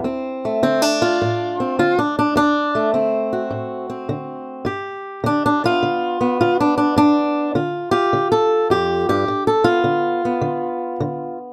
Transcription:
0.04 D2 C4
0.45 A3
0.63 D3 C4
0.82 D4
1.02 F4
1.22 A2
1.60 C4
1.79 D3 F4
1.99 D4
2.19 D4
2.36 D2 D4
2.75 A3
2.94 D3 C4
3.33 F#4
3.51 A2
3.90 C4
4.09 D3
4.65 G2 G4
5.24 D3 D4
5.46 D4
5.64 B3 F4
5.83 D3
6.21 B3
6.41 D3 F4
6.60 D4
6.78 D4
6.96 G2 D4
7.55 D3 F4
7.91 F4 G4
8.13 D3
8.32 A4
8.70 F2 G4
9.09 G2 G4
9.28 G#2
9.47 A4
9.64 B3 F4
9.84 D3
10.25 B3
10.41 D3
11.00 D3

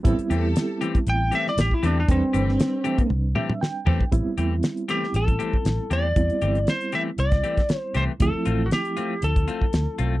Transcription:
0.03 A1 G3 B3 C4 E4 G4 A4, kick, closed hi-hat
0.19 closed hi-hat
0.30 E2 E3 A3 C4 G4 A4, closed hi-hat
0.56 snare, closed hi-hat
0.81 E3 A3 C4 G4, closed hi-hat
0.95 kick, closed hi-hat
1.07 A1 G5, closed hi-hat
1.31 E3 A3 C4 G4 E5, closed hi-hat
1.47 D5, snare
1.57 A1 G4, snare, closed hi-hat
1.71 E4, kick
1.83 E2 E3 A3 C4 D4 G4 A4, closed hi-hat
2.00 D4
2.08 E2 G3 C4 D4 G4 A4 B4, kick, closed hi-hat
2.22 muted fingered electric bass stroke
2.33 G1 E3 A3 C4 G4, closed hi-hat
2.49 snare
2.60 snare, closed hi-hat
2.84 E3 A3 C4 G4, closed hi-hat
2.98 kick, closed hi-hat
3.10 C2, high tom
3.35 E3 A3 C4 G4 E5, mid tom
3.50 mid tom
3.61 G5, snare
3.85 E2 E3 A3 C4 G4 A4, floor tom
4.01 kick
4.11 A1 G3 B3 C4 E4, kick, closed hi-hat
4.26 muted fingered electric bass stroke
4.38 E2 E3 A3 C4 G4, closed hi-hat
4.63 snare, closed hi-hat
4.77 closed hi-hat
4.88 E3 A3 C4 G4, closed hi-hat
5.03 snare
5.14 A1 A4, closed hi-hat
5.28 kick, closed hi-hat
5.39 E3 A3 C4 G4, closed hi-hat
5.53 kick
5.65 A1, snare, closed hi-hat
5.90 E2 E3 A3 C4 G4 D5, closed hi-hat
6.16 E2 G3 B3 C4 E4, kick, closed hi-hat
6.30 muted fingered electric bass stroke, closed hi-hat
6.41 G1 E3 A3 C4 G4, closed hi-hat
6.55 closed hi-hat
6.67 C5, snare, closed hi-hat
6.81 closed hi-hat
6.92 E3 A3 C4 G4 E5, closed hi-hat
7.18 C2 D5, closed hi-hat
7.32 kick, snare, closed hi-hat
7.44 E3 A3 C4 G4, closed hi-hat
7.57 kick, snare, closed hi-hat
7.69 snare, closed hi-hat
7.77 C5
7.94 C2 E3 A3 C4 G4 C5, closed hi-hat
8.19 D2 F3 A3 C4 E4 A4, kick, closed hi-hat
8.35 muted fingered electric bass stroke
8.45 A1 A3 C4 F4, closed hi-hat
8.66 F#4
8.71 G4, snare, closed hi-hat
8.85 closed hi-hat
8.97 A3 C4 F4, closed hi-hat
9.22 D2 A4, closed hi-hat
9.36 kick, closed hi-hat
9.48 A3 C4 F4, closed hi-hat
9.62 kick
9.73 D2, snare, closed hi-hat
9.98 B1 A3 C4 F4, closed hi-hat

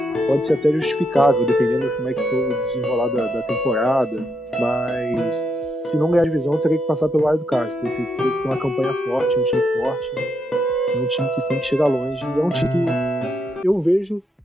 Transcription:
Already playing: E3 C#4 E4 F#4
0.15 A2 A4
0.48 F#4
0.82 A4
1.16 A3 B4
1.48 A4
1.81 B4
2.17 A3 C#5
2.50 B4
2.84 C#5
3.15 A3 E5
3.49 C#5
3.85 E5
4.17 A3
4.53 E5
4.88 E5
5.16 E3 E4 B4
5.85 B4
6.18 E3
6.52 B4
7.19 E3
7.52 E4
7.85 F#4
8.19 E3 G4
8.51 F#4
8.83 G4
9.19 D3 B4
9.53 A4
9.85 B4
10.17 D3 C5
10.52 B4
10.88 C5
11.18 D3 E5
11.50 C5
11.85 E5
12.21 D3
12.51 C3 E5
12.87 B2 E5
13.21 A2 C#4 G4
13.56 G4

